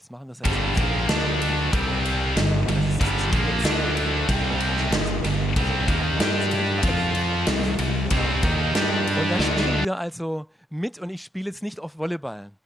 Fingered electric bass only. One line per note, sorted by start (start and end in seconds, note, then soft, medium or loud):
0.46 0.75 G1 medium
0.78 1.07 A#1 medium
1.08 1.69 D2 medium
1.73 2.33 C2 medium
2.36 2.66 G1 medium
2.68 2.98 G1 medium
3.01 3.31 G1 medium
3.33 3.63 A#1 loud
3.64 4.24 D2 loud
4.29 4.89 C2 medium
4.91 5.21 G1 medium
5.23 5.54 G1 medium
5.57 5.86 C2 medium
5.88 6.18 D#2 medium
6.20 6.80 G2 loud
6.84 7.44 F2 medium
7.47 7.77 C2 medium
7.79 8.09 C2 medium
8.11 8.41 C2 medium
8.43 8.73 D#2 loud
8.74 9.34 G2 loud
9.39 9.85 D2 medium